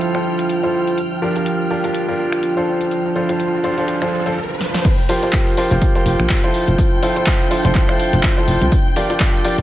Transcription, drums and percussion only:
0.01 closed hi-hat
0.15 finger snap
0.39 closed hi-hat
0.49 closed hi-hat
0.87 closed hi-hat
0.98 closed hi-hat
1.36 closed hi-hat
1.46 closed hi-hat
1.84 closed hi-hat
1.95 closed hi-hat
2.32 finger snap, closed hi-hat
2.43 closed hi-hat
2.81 closed hi-hat
2.91 closed hi-hat
3.29 closed hi-hat
3.40 closed hi-hat
3.64 closed hi-hat
3.78 closed hi-hat
3.88 closed hi-hat
4.02 finger snap
4.26 closed hi-hat
4.61 snare
4.74 snare
4.85 kick, closed hi-hat, crash, tambourine
5.09 open hi-hat, tambourine
5.23 snare, closed hi-hat
5.33 kick, snare, clap, closed hi-hat, tambourine
5.47 snare
5.57 open hi-hat, tambourine
5.71 closed hi-hat
5.82 kick, closed hi-hat, tambourine
5.95 closed hi-hat
6.06 open hi-hat, tambourine
6.20 finger snap, closed hi-hat
6.30 kick, snare, clap, closed hi-hat, tambourine
6.44 closed hi-hat
6.54 open hi-hat, tambourine
6.68 closed hi-hat
6.78 kick, closed hi-hat, tambourine
7.03 open hi-hat, tambourine
7.16 closed hi-hat
7.26 kick, snare, clap, closed hi-hat, tambourine
7.51 open hi-hat, tambourine
7.65 closed hi-hat
7.75 kick, clap, closed hi-hat, tambourine
7.89 finger snap, snare
7.99 open hi-hat, tambourine
8.13 snare, closed hi-hat
8.23 kick, snare, clap, closed hi-hat, tambourine
8.37 snare
8.48 open hi-hat, tambourine
8.62 closed hi-hat
8.72 kick, closed hi-hat, tambourine
8.96 open hi-hat, tambourine
9.10 snare, closed hi-hat
9.20 kick, snare, clap, closed hi-hat, tambourine
9.34 snare
9.45 open hi-hat, tambourine
9.58 closed hi-hat

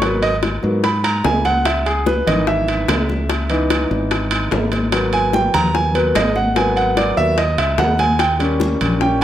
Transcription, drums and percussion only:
0.02 high bongo, high conga, high timbale
0.22 high conga, high timbale
0.43 high bongo, high conga, high timbale, low timbale
0.63 high bongo, high conga
0.84 high bongo, high timbale
1.04 high bongo, high conga, high timbale
1.25 high bongo, low bongo, high conga, low timbale
1.45 high bongo, high conga, high timbale
1.65 high bongo, high conga, high timbale
1.86 high bongo, high conga, high timbale
2.06 high bongo, high conga, low timbale
2.28 high conga, low conga, high timbale
2.47 high bongo, high conga
2.68 high bongo, high conga, high timbale
2.88 high bongo, low bongo, high conga, high timbale, low timbale
3.09 high bongo, high conga
3.30 high bongo, high conga, high timbale
3.50 high timbale
3.70 high bongo, high conga, high timbale, low timbale
3.91 high bongo, high conga
4.11 high bongo, high conga, high timbale
4.31 high bongo, high conga, high timbale
4.51 high bongo, low bongo, high conga, low timbale
4.72 high bongo, high conga, high timbale
4.92 high bongo, high conga, high timbale
5.13 high bongo, high conga, high timbale
5.33 high bongo, high conga, low timbale
5.54 high conga, low conga, high timbale
5.75 high bongo, high conga
5.95 high bongo, high conga, high timbale
6.15 high bongo, low bongo, high conga, high timbale, low timbale
6.36 high bongo, high conga
6.56 high bongo, high conga, high timbale
6.77 high conga, high timbale
6.97 high bongo, high conga, high timbale, low timbale
7.17 high bongo, high conga
7.38 high bongo, high conga, high timbale
7.58 high bongo, high conga, high timbale
7.78 high bongo, low bongo, high conga, low timbale
7.99 high bongo, high conga, high timbale
8.19 high bongo, high conga, high timbale
8.40 high bongo, high conga, high timbale
8.60 high bongo, high conga, low timbale
8.81 high conga, low conga, high timbale
9.01 high bongo, high conga

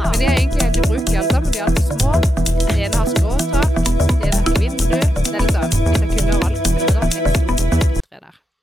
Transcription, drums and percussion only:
0.05 shaker
0.14 closed hi-hat, shaker
0.28 high conga, shaker
0.37 kick, shaker
0.51 shaker
0.60 closed hi-hat, high conga, shaker
0.74 closed hi-hat, shaker
0.84 kick, shaker
0.97 high conga, shaker
1.07 closed hi-hat, shaker
1.22 shaker
1.30 kick, high conga, shaker
1.44 shaker
1.53 closed hi-hat, shaker
1.67 high conga, shaker
1.76 kick, shaker
1.91 shaker
1.99 closed hi-hat, mid tom, high conga, shaker
2.14 shaker
2.23 kick, shaker
2.37 high conga, shaker
2.46 closed hi-hat, shaker
2.60 closed hi-hat, shaker
2.70 kick, mid tom, high conga, shaker
2.84 shaker
2.93 closed hi-hat, shaker
3.07 high conga, shaker
3.16 kick, shaker
3.31 shaker
3.39 closed hi-hat, high conga, shaker
3.53 shaker
3.63 kick, shaker
3.77 high conga, shaker
3.86 closed hi-hat, shaker
4.00 shaker
4.09 kick, high conga, shaker
4.23 shaker
4.32 closed hi-hat, shaker
4.46 closed hi-hat, high conga, shaker
4.56 kick, high conga, shaker
4.69 shaker
4.79 closed hi-hat, shaker
4.92 high conga, shaker
5.02 kick, shaker
5.16 shaker
5.25 closed hi-hat, high conga, shaker
5.40 shaker
5.49 kick, shaker
5.63 high conga, shaker
5.72 closed hi-hat, mid tom, shaker
5.86 shaker
5.95 kick, high conga, shaker
6.10 shaker
6.18 closed hi-hat, shaker
6.32 closed hi-hat, high conga, shaker
6.42 kick, mid tom, shaker
6.55 shaker
6.65 closed hi-hat, high conga, shaker
6.79 shaker
6.88 kick, shaker
7.02 high conga, shaker
7.11 closed hi-hat, shaker
7.27 shaker
7.34 kick, high conga, shaker
7.48 shaker
7.58 closed hi-hat, shaker
7.72 high conga, shaker
7.81 kick, shaker
7.95 shaker

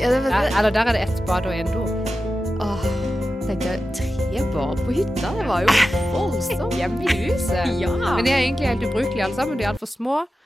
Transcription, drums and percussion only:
0.11 shaker
0.50 snare, shaker
0.89 kick, shaker
1.08 kick, shaker
1.28 kick, shaker
1.66 kick, shaker
1.86 shaker
2.06 snare, shaker
2.45 shaker
2.83 kick, shaker
3.03 snare
3.22 shaker
3.42 shaker
3.60 snare, shaker
3.99 kick, shaker
4.19 kick, shaker
4.38 kick, shaker
4.77 kick, shaker
4.96 shaker
5.16 snare, shaker
5.55 shaker
5.93 kick, shaker
6.13 snare
6.32 shaker
6.71 snare, shaker
7.09 kick, shaker
7.29 kick, shaker
7.47 kick, shaker
7.87 kick, shaker
8.06 shaker
8.26 snare, shaker
8.64 kick, shaker
8.84 shaker
9.03 shaker
9.22 snare
9.41 shaker
9.62 shaker

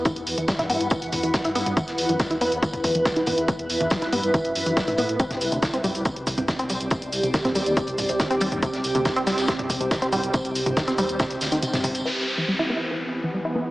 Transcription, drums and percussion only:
0.05 kick, closed hi-hat, mid tom, tambourine
0.16 closed hi-hat
0.26 open hi-hat, tambourine
0.38 closed hi-hat
0.48 kick, snare, closed hi-hat, tambourine
0.59 snare, closed hi-hat, mid tom
0.70 open hi-hat, tambourine
0.81 closed hi-hat
0.90 kick, closed hi-hat, tambourine
1.02 closed hi-hat
1.12 mid tom, open hi-hat, tambourine
1.23 closed hi-hat
1.34 kick, snare, closed hi-hat, tambourine
1.44 closed hi-hat
1.55 open hi-hat, tambourine
1.66 closed hi-hat, mid tom
1.77 kick, closed hi-hat, tambourine
1.87 snare, closed hi-hat
1.98 open hi-hat, tambourine
2.09 closed hi-hat
2.19 kick, snare, closed hi-hat, mid tom, tambourine
2.31 closed hi-hat
2.41 open hi-hat, tambourine
2.52 closed hi-hat
2.63 kick, closed hi-hat, tambourine
2.73 closed hi-hat, mid tom
2.84 kick, open hi-hat, tambourine
2.95 closed hi-hat
3.05 kick, snare, closed hi-hat, tambourine
3.16 closed hi-hat
3.26 mid tom, open hi-hat, tambourine
3.38 closed hi-hat
3.48 kick, closed hi-hat, tambourine
3.59 closed hi-hat
3.69 open hi-hat, tambourine
3.81 closed hi-hat, mid tom
3.90 kick, snare, closed hi-hat, tambourine
4.02 snare, closed hi-hat
4.13 open hi-hat, tambourine
4.23 closed hi-hat
4.34 kick, closed hi-hat, mid tom, tambourine
4.45 closed hi-hat
4.55 open hi-hat, tambourine
4.66 closed hi-hat
4.77 kick, snare, closed hi-hat, tambourine
4.88 closed hi-hat, mid tom
4.98 open hi-hat, tambourine
5.09 closed hi-hat
5.19 kick, closed hi-hat, tambourine, shaker
5.31 snare, closed hi-hat, mid tom, shaker
5.41 open hi-hat, tambourine, shaker
5.52 closed hi-hat, shaker
5.62 kick, snare, closed hi-hat, tambourine, shaker
5.74 closed hi-hat, shaker
5.84 mid tom, open hi-hat, tambourine, shaker
5.95 closed hi-hat, shaker
6.05 kick, closed hi-hat, tambourine, shaker
6.16 closed hi-hat
6.27 kick, open hi-hat, tambourine, shaker
6.38 closed hi-hat, mid tom, shaker
6.48 kick, snare, closed hi-hat, tambourine, shaker
6.59 closed hi-hat, shaker
6.69 open hi-hat, tambourine, shaker
6.81 closed hi-hat, shaker
6.90 kick, closed hi-hat, mid tom, tambourine, shaker
7.02 closed hi-hat, shaker
7.13 open hi-hat, tambourine, shaker
7.23 closed hi-hat, shaker
7.34 kick, snare, closed hi-hat, tambourine, shaker
7.45 snare, closed hi-hat, mid tom, shaker
7.55 open hi-hat, tambourine, shaker
7.66 closed hi-hat, shaker
7.77 kick, closed hi-hat, tambourine, shaker
7.87 closed hi-hat, shaker
7.98 mid tom, open hi-hat, tambourine, shaker
8.09 closed hi-hat, shaker
8.19 kick, snare, closed hi-hat, tambourine, shaker
8.31 closed hi-hat, shaker
8.41 open hi-hat, tambourine, shaker
8.52 closed hi-hat, mid tom, shaker
8.63 kick, closed hi-hat, tambourine, shaker
8.73 snare, closed hi-hat, shaker
8.84 open hi-hat, tambourine, shaker
8.95 closed hi-hat, shaker
9.05 kick, snare, closed hi-hat, mid tom, tambourine, shaker
9.16 closed hi-hat, shaker
9.26 snare, open hi-hat, tambourine, shaker
9.37 snare, closed hi-hat, tambourine, shaker
9.48 kick, snare, closed hi-hat, tambourine, shaker
9.59 closed hi-hat, mid tom
9.70 kick, open hi-hat, tambourine, shaker
9.81 closed hi-hat, shaker
9.91 kick, snare, closed hi-hat, tambourine, shaker
10.02 closed hi-hat, shaker
10.12 mid tom, open hi-hat, tambourine, shaker
10.23 closed hi-hat, shaker
10.33 kick, closed hi-hat, tambourine, shaker
10.45 closed hi-hat, shaker
10.55 open hi-hat, tambourine, shaker
10.66 closed hi-hat, mid tom, shaker
10.77 kick, snare, closed hi-hat, tambourine, shaker
10.88 snare, closed hi-hat, shaker
10.98 kick, open hi-hat, tambourine, shaker
11.09 closed hi-hat, shaker
11.19 kick, snare, closed hi-hat, mid tom, tambourine, shaker
11.30 closed hi-hat, shaker
11.41 snare, open hi-hat, tambourine, shaker
11.52 closed hi-hat, shaker
11.63 closed hi-hat, tambourine, shaker
11.73 snare, closed hi-hat, mid tom, tambourine, shaker
11.84 closed hi-hat, open hi-hat, shaker
11.95 closed hi-hat, tambourine, shaker
12.05 closed hi-hat
12.16 closed hi-hat
12.27 closed hi-hat
12.38 closed hi-hat
12.48 closed hi-hat
12.59 closed hi-hat
12.70 closed hi-hat
12.81 closed hi-hat
12.91 closed hi-hat
13.02 closed hi-hat
13.13 closed hi-hat
13.23 closed hi-hat
13.34 closed hi-hat
13.45 closed hi-hat
13.55 closed hi-hat
13.66 closed hi-hat

